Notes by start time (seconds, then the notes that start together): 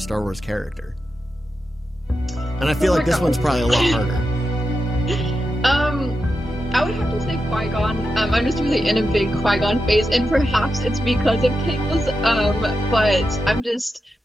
Already playing: D1 E5 E6
2.09 B1 B2 F#3 B3 D4 B4 F#5, taiko
2.36 B4 E5 E6
2.61 D4
2.87 B3 B4 B5, taiko
3.13 F#4, taiko mid
3.39 F#4, taiko mid
3.65 B3, taiko
3.91 B4
4.17 B3 F#6, taiko
4.43 B4
4.69 D4
4.94 B3, taiko
5.21 F#4, taiko mid
5.46 F#4, taiko mid
5.71 B3, taiko
5.97 B4
6.23 E1 E2 B2 E3 G3 B3 E4 B4 G5 G6, taiko
6.49 E4
6.75 G3
7.01 E3 E5 E6, taiko
7.27 B3, taiko mid
7.53 B3, taiko mid
7.78 E3, taiko
8.04 E4 A5 A6
8.30 E3, taiko
8.57 E4
8.82 G3
9.08 E3, taiko
9.34 B3, taiko mid
9.59 B3 G5 G6, taiko mid
9.85 E3, taiko
10.11 E4
10.36 G1 G2 D3 G3 B3 D4 B4 D5 G5, taiko
10.63 G4
10.89 B3
11.15 G3 D5 D6, taiko
11.41 D4, taiko mid
11.67 D4, taiko mid
11.92 G3, taiko
12.18 G4
12.44 G3, taiko
12.70 G4
12.96 B3
13.22 G3 E5 E6, taiko
13.47 D4, taiko mid